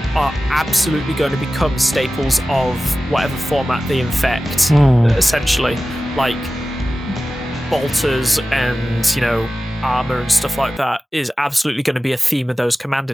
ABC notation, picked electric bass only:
X:1
M:4/4
L:1/8
Q:1/4=91
K:Am
V:1 name="Picked electric bass" clef=bass
C,, C,, C,, C,, C,,2 G,, F,,, | F,,, F,,, F,,, F,,, F,,, F,,, F,,,2 | E,,, E,,, E,,, E,,, E,,,2 E,,, E,,, | A,,,8 |]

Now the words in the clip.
are absolutely going to become staples of whatever format they infect. Hmm. Essentially, like bolters and you know armor and stuff like that is absolutely going to be a theme of those commander